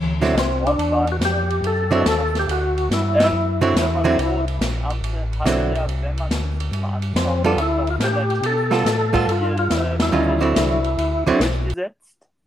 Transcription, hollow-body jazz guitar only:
0.21 D3 F#3 C4 E4
1.91 D3 F#3 C4 E4
3.61 D3 F#3 C4 E4
4.04 D3 F#3 C4 E4
5.46 D3 F#3 C4 E4
7.44 G3 B3 F4 A4
8.71 G3 B3 F4 A4
9.13 G3 B3 F4 A4
10.12 D#3 G3 C#4 F4
10.41 D3 F#3 C4 E4
11.27 D3 F#3 C4 E4

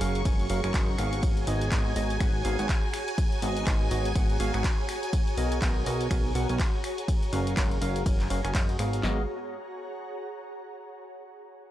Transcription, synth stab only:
0.01 F#3 C#4 F#4 A#4 F5
0.25 F#3 C#4 F#4 A#4 G#5
0.50 F#3 C#4 F#4 A#4 F5
0.64 F#3 C#4 F#4 A#4 G#5
0.74 F#3 F#4 D#5
0.99 G#2 B3 F#4 G#4 F5
1.47 G#2 B3 F#4 G#4 D#5
1.72 G#2 B3 F#4 G#4 D#5
1.96 G#2 B3 F#4 G#4 D#5
2.20 G#2 B3 F#4 G#4 F#5
2.45 G#2 B3 F#4 G#4 F5
2.59 G#2 B3 F#4 G#4 F#5
3.42 G#2 B3 F#4 G#4 D#5
3.67 G#2 B3 F#4 G#4 D#5
3.91 G#2 B3 F#4 G#4 D#5
4.16 G#2 B3 F#4 G#4 F#5
4.40 G#2 B3 F#4 G#4 F5
4.54 G#2 B3 F#4 G#4 F#5
5.38 B2 B3 F#4 A#4 D#5
5.62 B2 B3 F#4 A#4 D#5
5.86 B2 B3 F#4 A#4 D#5
6.11 B2 B3 F#4 A#4 G#5
6.35 B2 B3 F#4 A#4 F#5
6.49 B2 B3 F#4 A#4 G#5
7.33 F#3 C#4 F#4 A#4 F5
7.57 F#3 C#4 F#4 A#4 F5
7.82 F#3 C#4 F#4 A#4 F5
8.06 F#3 C#4 F#4 A#4 G#5
8.30 F#3 C#4 F#4 A#4 F5
8.44 F#3 C#4 F#4 A#4 G#5
8.55 F#3 C#4 F#4 D#5
8.79 G#2 B3 F#4 G#4 F5
9.04 B3 F#4 G#4 D#5

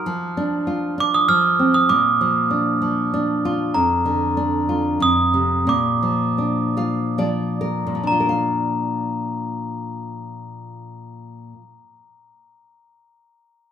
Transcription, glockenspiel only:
1.00 D6
1.14 D#6
1.29 F6
1.74 D#6
1.89 D6
3.74 A#5
5.02 D#6
5.69 D6
8.07 A#5

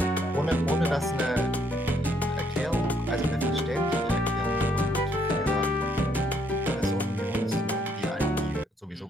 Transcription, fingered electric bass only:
0.00 F#2
0.51 E2
1.36 B1
1.87 F1
2.72 A#1
3.23 D#2
4.09 A#1
4.60 G1
5.46 D2
5.97 C2
6.83 G2
7.34 A2
8.20 D2

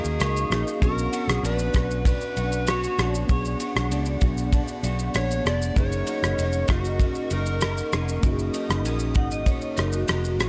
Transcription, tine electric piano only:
Already playing: A#3 C#4 D#4 F#4
0.80 B3 C#4 D4
0.85 F#4
3.27 B3 D4
3.32 G#4
5.74 A#3 C#4 D#4
5.79 G#4
8.21 A#3 C#4 D#4
8.26 F#4
8.32 G#4

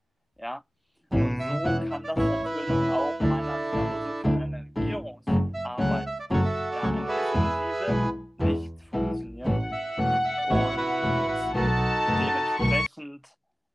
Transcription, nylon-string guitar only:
1.12 E3 B3 C#4 E4
1.64 E3 B3 C#4 E4
2.16 E3 B3 C#4 E4
2.69 E3 B3 C#4 E4
3.20 D3 A3 D4 E4
3.72 D3 A3 D4 E4
4.24 D3 A3 D4 E4
4.76 D3 A3 D4 E4
5.27 C#3 F#3 A3 C#4 F#4
5.78 C#3 F#3 A3 C#4 F#4
6.31 C#3 F#3 A3 C#4 F#4
6.82 C#3 F#3 A3 C#4 F#4
7.34 B2 E3 G#3 B3 E4
7.87 B2 E3 G#3 B3 E4
8.40 B2 E3 G#3 B3 E4
8.93 B2 E3 G#3 B3 E4
9.46 E3 A3 C#4 F#4
9.98 E3 A3 C#4 F#4
10.50 E3 A3 C#4 F#4
11.02 E3 A3 C#4 F#4
11.54 B2 D#3 A3 B3 F#4
12.07 B2 D#3 A3 B3 F#4
12.59 B2 D#3 A3 B3 F#4

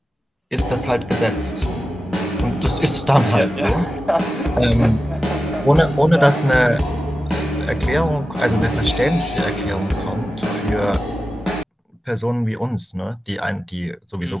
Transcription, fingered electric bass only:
0.58 F#1
1.35 C#2
1.62 F#2
2.40 F#2
2.66 F#1
3.68 F#1
4.46 C#2
4.72 D2
5.50 A1
5.75 D3
6.54 D3
6.80 D2
7.83 D2
8.60 D2
8.86 A1
9.63 E2
9.90 A2
10.69 A2
10.94 A1

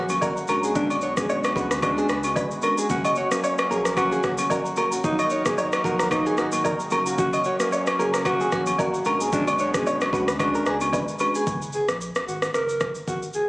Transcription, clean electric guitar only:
0.23 A#4
0.49 A#4
0.64 G#4
0.91 D5
1.03 C#5
1.30 C#5
1.57 B4
1.71 B4
1.98 G#4
2.10 B4
2.37 B4
2.64 A#4
2.79 G#4
3.05 D#5
3.17 C#5
3.44 C#5
3.71 A#4
3.86 A#4
4.12 G#4
4.24 F#4
4.51 A#4
4.78 A#4
4.93 F#4
5.20 D#5
5.32 C#5
5.58 C#5
5.85 A#4
6.00 A#4
6.27 G#4
6.39 F#4
6.65 A#4
6.92 A#4
7.07 F#4
7.34 D#5
7.46 C#5
7.73 C#5
7.99 A#4
8.14 A#4
8.41 G#4
8.53 F#4
8.80 A#4
9.07 A#4
9.21 G#4
9.48 D5
9.60 C#5
9.87 C#5
10.14 B4
10.28 B4
10.55 A#4
10.67 G#4
10.94 B4
11.21 B4
11.36 G#4

